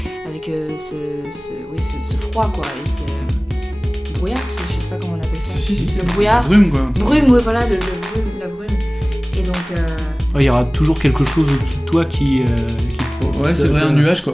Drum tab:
HH |----------------|xx-xxxxxxxxxx-x-|xx-xxxxxxxxxx-x-|xx-xxxxxxxxxx-x-|
CP |----------------|--------x-------|--------x-x-----|--------x-------|
BD |----------------|o--o--o---o---o-|o--o--o----o----|o--o--o---o---o-|

HH |xx-xxxoxxxxx----|xx-xxxxxxxxxx-x-|xx-xxxxxxxxxx-x-|xx-xxxxxxxxxx-x-|
CP |--------x-x-----|--------x-------|--------x-x-----|--------x-------|
BD |o--o--o----o----|o--o--o---o---o-|o--o--o----o----|o--o--o---o---o-|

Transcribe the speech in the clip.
avec ce, ce, oui ce, ce, froid quoi. Et c'est brouillard, je sais pas comment on appelle ça. Si, si, si, le brouillard. La brume, quoi. Brume, oui, voilà, le, le, brume, la brume. Et donc. Euh... Il y aura toujours quelque chose au-dessus de toi qui, euh, qui te. Ouais, c'est vrai, un nuage, quoi.